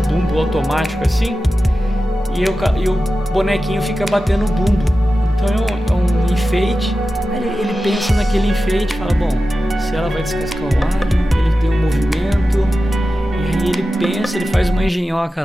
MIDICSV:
0, 0, Header, 1, 7, 480
1, 0, Start_track
1, 0, Key_signature, 2, "major"
1, 0, Tempo, 402685
1, 46, Time_signature, 4, 2, 24, 8
1, 17752, End_track
2, 0, Start_track
2, 0, Title_t, "Synth texture"
2, 0, Program_c, 0, 99
2, 0, Note_on_c, 0, 59, 81
2, 0, Note_on_c, 0, 66, 74
2, 0, Note_on_c, 0, 67, 76
2, 0, Note_on_c, 0, 73, 92
2, 1928, Note_off_c, 0, 59, 0
2, 1928, Note_off_c, 0, 67, 0
2, 1928, Note_off_c, 0, 73, 0
2, 1968, Note_on_c, 0, 73, 82
2, 1968, Note_on_c, 0, 74, 92
2, 5769, Note_off_c, 0, 73, 0
2, 5769, Note_off_c, 0, 74, 0
2, 5806, Note_on_c, 0, 59, 84
2, 5806, Note_on_c, 0, 67, 74
2, 5806, Note_on_c, 0, 73, 89
2, 9599, Note_off_c, 0, 66, 0
2, 9608, Note_off_c, 0, 59, 0
2, 9608, Note_off_c, 0, 67, 0
2, 9608, Note_off_c, 0, 73, 0
2, 9646, Note_on_c, 0, 73, 77
2, 9647, Note_on_c, 0, 62, 84
2, 9647, Note_on_c, 0, 78, 89
2, 13448, Note_off_c, 0, 62, 0
2, 13448, Note_off_c, 0, 73, 0
2, 13448, Note_off_c, 0, 78, 0
2, 13486, Note_on_c, 0, 78, 90
2, 13487, Note_on_c, 0, 55, 81
2, 13487, Note_on_c, 0, 61, 77
2, 13487, Note_on_c, 0, 71, 80
2, 17288, Note_off_c, 0, 55, 0
2, 17288, Note_off_c, 0, 61, 0
2, 17288, Note_off_c, 0, 71, 0
2, 17328, Note_on_c, 0, 62, 80
2, 17328, Note_on_c, 0, 73, 75
2, 17752, Note_off_c, 0, 62, 0
2, 17752, Note_off_c, 0, 73, 0
2, 17752, Note_off_c, 0, 78, 0
2, 17752, End_track
3, 0, Start_track
3, 0, Title_t, "Clean electric guitar"
3, 0, Program_c, 1, 27
3, 9647, Note_on_c, 1, 78, 107
3, 10126, Note_on_c, 1, 73, 87
3, 10368, Note_on_c, 1, 66, 84
3, 10613, Note_on_c, 1, 62, 96
3, 10845, Note_on_c, 1, 57, 70
3, 11087, Note_off_c, 1, 78, 0
3, 11332, Note_on_c, 1, 74, 85
3, 11563, Note_off_c, 1, 74, 0
3, 11566, Note_off_c, 1, 73, 0
3, 11567, Note_on_c, 1, 78, 109
3, 11807, Note_off_c, 1, 66, 0
3, 12047, Note_on_c, 1, 73, 91
3, 12050, Note_off_c, 1, 62, 0
3, 12286, Note_off_c, 1, 57, 0
3, 12288, Note_on_c, 1, 66, 80
3, 12526, Note_on_c, 1, 62, 89
3, 12763, Note_on_c, 1, 61, 76
3, 13007, Note_off_c, 1, 78, 0
3, 13245, Note_on_c, 1, 74, 96
3, 13481, Note_off_c, 1, 74, 0
3, 13485, Note_off_c, 1, 61, 0
3, 13485, Note_on_c, 1, 71, 115
3, 13486, Note_off_c, 1, 62, 0
3, 13487, Note_off_c, 1, 66, 0
3, 13487, Note_off_c, 1, 73, 0
3, 13965, Note_on_c, 1, 66, 88
3, 14208, Note_on_c, 1, 61, 79
3, 14450, Note_on_c, 1, 59, 92
3, 14690, Note_on_c, 1, 55, 74
3, 14926, Note_off_c, 1, 71, 0
3, 15160, Note_off_c, 1, 66, 0
3, 15165, Note_on_c, 1, 67, 87
3, 15401, Note_on_c, 1, 71, 106
3, 15647, Note_off_c, 1, 61, 0
3, 15879, Note_off_c, 1, 59, 0
3, 15883, Note_on_c, 1, 66, 94
3, 16128, Note_off_c, 1, 55, 0
3, 16136, Note_on_c, 1, 61, 82
3, 16365, Note_on_c, 1, 59, 95
3, 16605, Note_off_c, 1, 67, 0
3, 16610, Note_on_c, 1, 55, 78
3, 16844, Note_off_c, 1, 71, 0
3, 17082, Note_off_c, 1, 55, 0
3, 17087, Note_on_c, 1, 67, 91
3, 17325, Note_off_c, 1, 59, 0
3, 17325, Note_off_c, 1, 66, 0
3, 17326, Note_off_c, 1, 67, 0
3, 17327, Note_on_c, 1, 78, 108
3, 17331, Note_off_c, 1, 61, 0
3, 17752, Note_off_c, 1, 78, 0
3, 17752, End_track
4, 0, Start_track
4, 0, Title_t, "Ambient pad"
4, 0, Program_c, 2, 92
4, 0, Note_on_c, 2, 55, 75
4, 0, Note_on_c, 2, 57, 75
4, 0, Note_on_c, 2, 69, 93
4, 0, Note_on_c, 2, 71, 75
4, 0, Note_on_c, 2, 78, 90
4, 1919, Note_off_c, 2, 57, 0
4, 1919, Note_off_c, 2, 69, 0
4, 1927, Note_off_c, 2, 71, 0
4, 1928, Note_off_c, 2, 55, 0
4, 1964, Note_on_c, 2, 50, 81
4, 1965, Note_on_c, 2, 57, 77
4, 1965, Note_on_c, 2, 69, 78
4, 5758, Note_off_c, 2, 78, 0
4, 5767, Note_off_c, 2, 50, 0
4, 5804, Note_on_c, 2, 78, 88
4, 5805, Note_on_c, 2, 55, 74
4, 5805, Note_on_c, 2, 71, 73
4, 9598, Note_off_c, 2, 57, 0
4, 9598, Note_off_c, 2, 69, 0
4, 9607, Note_off_c, 2, 55, 0
4, 9607, Note_off_c, 2, 71, 0
4, 9607, Note_off_c, 2, 78, 0
4, 9645, Note_on_c, 2, 57, 78
4, 9645, Note_on_c, 2, 66, 90
4, 9646, Note_on_c, 2, 50, 83
4, 13447, Note_off_c, 2, 66, 0
4, 13448, Note_off_c, 2, 50, 0
4, 13488, Note_on_c, 2, 55, 82
4, 17289, Note_off_c, 2, 55, 0
4, 17325, Note_on_c, 2, 66, 93
4, 17326, Note_on_c, 2, 50, 85
4, 17752, Note_off_c, 2, 50, 0
4, 17752, Note_off_c, 2, 57, 0
4, 17752, Note_off_c, 2, 66, 0
4, 17752, End_track
5, 0, Start_track
5, 0, Title_t, "808-style bass"
5, 0, Program_c, 3, 38
5, 0, Note_on_c, 3, 33, 103
5, 1199, Note_off_c, 3, 33, 0
5, 1247, Note_on_c, 3, 33, 103
5, 1477, Note_off_c, 3, 33, 0
5, 1724, Note_on_c, 3, 33, 99
5, 1955, Note_off_c, 3, 33, 0
5, 1966, Note_on_c, 3, 26, 108
5, 3118, Note_off_c, 3, 26, 0
5, 3167, Note_on_c, 3, 26, 101
5, 5039, Note_off_c, 3, 26, 0
5, 5087, Note_on_c, 3, 26, 99
5, 5547, Note_off_c, 3, 26, 0
5, 5564, Note_on_c, 3, 26, 99
5, 5795, Note_off_c, 3, 26, 0
5, 5806, Note_on_c, 3, 33, 113
5, 6958, Note_off_c, 3, 33, 0
5, 7007, Note_on_c, 3, 33, 104
5, 8639, Note_off_c, 3, 33, 0
5, 9647, Note_on_c, 3, 26, 118
5, 10799, Note_off_c, 3, 26, 0
5, 10848, Note_on_c, 3, 26, 102
5, 12719, Note_off_c, 3, 26, 0
5, 12767, Note_on_c, 3, 26, 100
5, 13228, Note_off_c, 3, 26, 0
5, 13244, Note_on_c, 3, 26, 103
5, 13476, Note_off_c, 3, 26, 0
5, 13486, Note_on_c, 3, 33, 113
5, 14638, Note_off_c, 3, 33, 0
5, 14688, Note_on_c, 3, 33, 101
5, 16319, Note_off_c, 3, 33, 0
5, 17326, Note_on_c, 3, 26, 119
5, 17752, Note_off_c, 3, 26, 0
5, 17752, End_track
6, 0, Start_track
6, 0, Title_t, "Reverse cymbal"
6, 0, Program_c, 4, 119
6, 8686, Note_on_c, 4, 60, 82
6, 9646, Note_off_c, 4, 60, 0
6, 17752, End_track
7, 0, Start_track
7, 0, Title_t, "Drums"
7, 46, Note_on_c, 9, 42, 71
7, 165, Note_off_c, 9, 42, 0
7, 766, Note_on_c, 9, 42, 60
7, 846, Note_off_c, 9, 42, 0
7, 846, Note_on_c, 9, 42, 63
7, 926, Note_off_c, 9, 42, 0
7, 926, Note_on_c, 9, 42, 60
7, 1008, Note_off_c, 9, 42, 0
7, 1008, Note_on_c, 9, 42, 77
7, 1019, Note_on_c, 9, 26, 116
7, 1127, Note_off_c, 9, 42, 0
7, 1138, Note_off_c, 9, 26, 0
7, 1247, Note_on_c, 9, 36, 96
7, 1248, Note_on_c, 9, 42, 77
7, 1367, Note_off_c, 9, 36, 0
7, 1367, Note_off_c, 9, 42, 0
7, 1489, Note_on_c, 9, 42, 79
7, 1608, Note_off_c, 9, 42, 0
7, 1724, Note_on_c, 9, 36, 90
7, 1725, Note_on_c, 9, 42, 62
7, 1806, Note_off_c, 9, 42, 0
7, 1806, Note_on_c, 9, 42, 64
7, 1844, Note_off_c, 9, 36, 0
7, 1886, Note_off_c, 9, 42, 0
7, 1886, Note_on_c, 9, 42, 64
7, 1966, Note_off_c, 9, 42, 0
7, 1966, Note_on_c, 9, 36, 103
7, 1966, Note_on_c, 9, 42, 76
7, 2085, Note_off_c, 9, 36, 0
7, 2085, Note_off_c, 9, 42, 0
7, 2686, Note_on_c, 9, 42, 74
7, 2805, Note_off_c, 9, 42, 0
7, 2806, Note_on_c, 9, 42, 43
7, 2925, Note_off_c, 9, 42, 0
7, 2927, Note_on_c, 9, 42, 76
7, 2939, Note_on_c, 9, 26, 115
7, 3047, Note_off_c, 9, 42, 0
7, 3058, Note_off_c, 9, 26, 0
7, 3167, Note_on_c, 9, 36, 95
7, 3167, Note_on_c, 9, 42, 80
7, 3286, Note_off_c, 9, 36, 0
7, 3286, Note_off_c, 9, 42, 0
7, 3408, Note_on_c, 9, 42, 77
7, 3527, Note_off_c, 9, 42, 0
7, 3646, Note_on_c, 9, 42, 74
7, 3765, Note_off_c, 9, 42, 0
7, 3886, Note_on_c, 9, 42, 72
7, 4005, Note_off_c, 9, 42, 0
7, 4603, Note_on_c, 9, 46, 56
7, 4605, Note_on_c, 9, 42, 74
7, 4722, Note_off_c, 9, 46, 0
7, 4724, Note_off_c, 9, 42, 0
7, 4725, Note_on_c, 9, 42, 43
7, 4845, Note_off_c, 9, 42, 0
7, 4847, Note_on_c, 9, 42, 76
7, 4858, Note_on_c, 9, 26, 118
7, 4966, Note_off_c, 9, 42, 0
7, 4978, Note_off_c, 9, 26, 0
7, 5087, Note_on_c, 9, 36, 91
7, 5088, Note_on_c, 9, 42, 78
7, 5206, Note_off_c, 9, 36, 0
7, 5207, Note_off_c, 9, 42, 0
7, 5329, Note_on_c, 9, 42, 78
7, 5448, Note_off_c, 9, 42, 0
7, 5564, Note_on_c, 9, 36, 94
7, 5567, Note_on_c, 9, 42, 73
7, 5683, Note_off_c, 9, 36, 0
7, 5686, Note_off_c, 9, 42, 0
7, 5806, Note_on_c, 9, 36, 108
7, 5806, Note_on_c, 9, 42, 73
7, 5925, Note_off_c, 9, 36, 0
7, 5925, Note_off_c, 9, 42, 0
7, 6526, Note_on_c, 9, 42, 77
7, 6646, Note_off_c, 9, 42, 0
7, 6646, Note_on_c, 9, 42, 45
7, 6766, Note_off_c, 9, 42, 0
7, 6767, Note_on_c, 9, 42, 74
7, 6778, Note_on_c, 9, 26, 120
7, 6886, Note_off_c, 9, 42, 0
7, 6897, Note_off_c, 9, 26, 0
7, 7008, Note_on_c, 9, 36, 95
7, 7008, Note_on_c, 9, 42, 81
7, 7127, Note_off_c, 9, 36, 0
7, 7128, Note_off_c, 9, 42, 0
7, 7249, Note_on_c, 9, 42, 77
7, 7369, Note_off_c, 9, 42, 0
7, 7488, Note_on_c, 9, 42, 69
7, 7607, Note_off_c, 9, 42, 0
7, 7728, Note_on_c, 9, 42, 70
7, 7847, Note_off_c, 9, 42, 0
7, 8447, Note_on_c, 9, 42, 59
7, 8526, Note_off_c, 9, 42, 0
7, 8526, Note_on_c, 9, 42, 60
7, 8607, Note_off_c, 9, 42, 0
7, 8607, Note_on_c, 9, 42, 59
7, 8726, Note_off_c, 9, 42, 0
7, 9646, Note_on_c, 9, 36, 111
7, 9647, Note_on_c, 9, 42, 77
7, 9647, Note_on_c, 9, 49, 107
7, 9766, Note_off_c, 9, 36, 0
7, 9766, Note_off_c, 9, 42, 0
7, 9766, Note_off_c, 9, 49, 0
7, 10367, Note_on_c, 9, 42, 74
7, 10486, Note_off_c, 9, 42, 0
7, 10487, Note_on_c, 9, 42, 44
7, 10606, Note_off_c, 9, 42, 0
7, 10608, Note_on_c, 9, 42, 78
7, 10619, Note_on_c, 9, 26, 122
7, 10727, Note_off_c, 9, 42, 0
7, 10739, Note_off_c, 9, 26, 0
7, 10848, Note_on_c, 9, 36, 97
7, 10849, Note_on_c, 9, 42, 77
7, 10967, Note_off_c, 9, 36, 0
7, 10968, Note_off_c, 9, 42, 0
7, 11090, Note_on_c, 9, 42, 78
7, 11209, Note_off_c, 9, 42, 0
7, 11327, Note_on_c, 9, 42, 74
7, 11447, Note_off_c, 9, 42, 0
7, 11568, Note_on_c, 9, 42, 77
7, 11687, Note_off_c, 9, 42, 0
7, 12285, Note_on_c, 9, 46, 59
7, 12287, Note_on_c, 9, 42, 74
7, 12404, Note_off_c, 9, 46, 0
7, 12406, Note_off_c, 9, 42, 0
7, 12407, Note_on_c, 9, 42, 45
7, 12527, Note_off_c, 9, 42, 0
7, 12528, Note_on_c, 9, 42, 80
7, 12539, Note_on_c, 9, 26, 122
7, 12647, Note_off_c, 9, 42, 0
7, 12658, Note_off_c, 9, 26, 0
7, 12768, Note_on_c, 9, 36, 100
7, 12769, Note_on_c, 9, 42, 81
7, 12887, Note_off_c, 9, 36, 0
7, 12888, Note_off_c, 9, 42, 0
7, 12897, Note_on_c, 9, 37, 95
7, 13008, Note_on_c, 9, 42, 80
7, 13016, Note_off_c, 9, 37, 0
7, 13127, Note_off_c, 9, 42, 0
7, 13136, Note_on_c, 9, 37, 103
7, 13244, Note_on_c, 9, 36, 96
7, 13246, Note_on_c, 9, 42, 75
7, 13255, Note_off_c, 9, 37, 0
7, 13363, Note_off_c, 9, 36, 0
7, 13365, Note_off_c, 9, 42, 0
7, 13485, Note_on_c, 9, 42, 76
7, 13486, Note_on_c, 9, 36, 114
7, 13604, Note_off_c, 9, 42, 0
7, 13605, Note_off_c, 9, 36, 0
7, 14205, Note_on_c, 9, 42, 76
7, 14325, Note_off_c, 9, 42, 0
7, 14326, Note_on_c, 9, 42, 45
7, 14445, Note_off_c, 9, 42, 0
7, 14447, Note_on_c, 9, 42, 77
7, 14458, Note_on_c, 9, 26, 121
7, 14566, Note_off_c, 9, 42, 0
7, 14577, Note_off_c, 9, 26, 0
7, 14687, Note_on_c, 9, 36, 98
7, 14688, Note_on_c, 9, 42, 81
7, 14807, Note_off_c, 9, 36, 0
7, 14807, Note_off_c, 9, 42, 0
7, 14929, Note_on_c, 9, 42, 78
7, 15048, Note_off_c, 9, 42, 0
7, 15167, Note_on_c, 9, 42, 78
7, 15286, Note_off_c, 9, 42, 0
7, 15407, Note_on_c, 9, 42, 72
7, 15526, Note_off_c, 9, 42, 0
7, 16127, Note_on_c, 9, 42, 66
7, 16206, Note_off_c, 9, 42, 0
7, 16206, Note_on_c, 9, 42, 64
7, 16286, Note_off_c, 9, 42, 0
7, 16286, Note_on_c, 9, 42, 65
7, 16368, Note_off_c, 9, 42, 0
7, 16368, Note_on_c, 9, 42, 79
7, 16379, Note_on_c, 9, 26, 120
7, 16487, Note_off_c, 9, 42, 0
7, 16498, Note_off_c, 9, 26, 0
7, 16608, Note_on_c, 9, 42, 76
7, 16727, Note_off_c, 9, 42, 0
7, 16737, Note_on_c, 9, 37, 92
7, 16850, Note_on_c, 9, 42, 79
7, 16856, Note_off_c, 9, 37, 0
7, 16969, Note_off_c, 9, 42, 0
7, 16978, Note_on_c, 9, 37, 108
7, 17087, Note_on_c, 9, 42, 64
7, 17097, Note_off_c, 9, 37, 0
7, 17167, Note_off_c, 9, 42, 0
7, 17167, Note_on_c, 9, 42, 66
7, 17247, Note_off_c, 9, 42, 0
7, 17247, Note_on_c, 9, 42, 67
7, 17326, Note_on_c, 9, 36, 112
7, 17327, Note_off_c, 9, 42, 0
7, 17327, Note_on_c, 9, 42, 75
7, 17445, Note_off_c, 9, 36, 0
7, 17446, Note_off_c, 9, 42, 0
7, 17752, End_track
0, 0, End_of_file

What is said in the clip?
bumbo automático assim, e, eu, e o bonequinho fica batendo o bumbo. Então é um, é um enfeite. Aí ele, ele pensa naquele enfeite, fala: bom, se ela vai descascar o alho, ele tem um movimento. E aí ele pensa, ele faz uma engenhoca